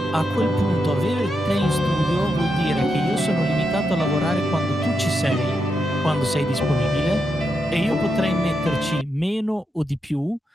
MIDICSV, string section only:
0, 0, Header, 1, 2, 480
1, 0, Start_track
1, 0, Tempo, 806452
1, 959, Time_signature, 6, 3, 24, 8
1, 2402, Tempo, 857143
1, 4322, Tempo, 832178
1, 5215, End_track
2, 0, Start_track
2, 0, Title_t, "String section"
2, 0, Program_c, 0, 48
2, 0, Note_on_c, 0, 43, 64
2, 0, Note_on_c, 0, 47, 80
2, 0, Note_on_c, 0, 50, 61
2, 941, Note_off_c, 0, 47, 0
2, 942, Note_off_c, 0, 43, 0
2, 942, Note_off_c, 0, 50, 0
2, 972, Note_on_c, 0, 54, 82
2, 975, Note_on_c, 0, 38, 72
2, 976, Note_on_c, 0, 48, 67
2, 2393, Note_off_c, 0, 54, 0
2, 2394, Note_off_c, 0, 38, 0
2, 2395, Note_off_c, 0, 48, 0
2, 2404, Note_on_c, 0, 47, 75
2, 2405, Note_on_c, 0, 43, 72
2, 2406, Note_on_c, 0, 50, 67
2, 3822, Note_off_c, 0, 47, 0
2, 3823, Note_off_c, 0, 43, 0
2, 3824, Note_off_c, 0, 50, 0
2, 3843, Note_on_c, 0, 38, 64
2, 3845, Note_on_c, 0, 45, 58
2, 3845, Note_on_c, 0, 52, 71
2, 5215, Note_off_c, 0, 38, 0
2, 5215, Note_off_c, 0, 45, 0
2, 5215, Note_off_c, 0, 52, 0
2, 5215, End_track
0, 0, End_of_file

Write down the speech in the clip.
a quel punto avere te in studio vuol dire che io sono limitato a lavorare quando tu ci sei, quando sei disponibile e io potrei metterci meno o di più